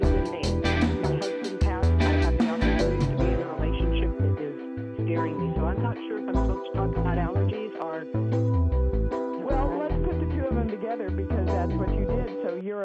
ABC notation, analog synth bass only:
X:1
M:4/4
L:1/16
Q:"Swing 16ths" 1/4=76
K:Am
V:1 name="Analog synth bass" clef=bass
E,,, z E,,, E,,,2 D,, z3 E,,2 B,,, z A,,, G,,,2 | A,,, z A,,, A,,,2 G,, z2 A,, A,,2 E,, C,, A,,, z2 | A,,, z A,,, A,,,2 G,, z3 A,,2 E,, C,, A,,, z2 | E,,, z E,,, E,,,2 D,, z2 E,, E,,2 B,,, G,,, E,,, z2 |]